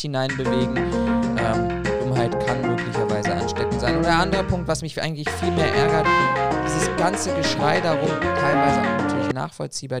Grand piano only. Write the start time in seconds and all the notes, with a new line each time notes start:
0.45 A#3 A#4 C5
0.76 F3 F4 F5
0.92 A#3 A#4 C5
1.07 A#3 A#4 C5
1.39 F3 F4 F5
1.53 F3 F4 F5
1.85 G#3 G#4 C5
2.16 F3 F4 F5
2.31 G#3 G#4 C5
2.63 F3 F4 F5
2.94 G#3 G#4 A#4
3.24 F3 F4 F5
3.40 G#3 G#4 A#4
3.56 G#3 G#4 A#4
3.87 E3 E4 E5
4.02 E3 E4 E5
4.34 G3 G4 A#4
5.43 F4 F5
5.73 G#3 G#4
6.05 F3 F4
6.20 C4 C5
6.50 D#3 D#4
6.81 F#3 F#4
6.97 D#4 D#5
7.28 C#4 C#5
7.44 D#4 D#5
7.59 G#3 G#4
7.90 C#4 C#5
8.21 F3 F4
8.52 C#3 C#4
8.68 A#3 G#4
8.99 D3 D4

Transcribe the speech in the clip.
hineinbewegen. Ähm, Dummheit kann möglicherweise ansteckend sein. Und der andere Punkt, was mich eigentlich viel mehr ärgert, dieses ganze Geschrei darum, teilweise auch natürlich nachvollziehbar,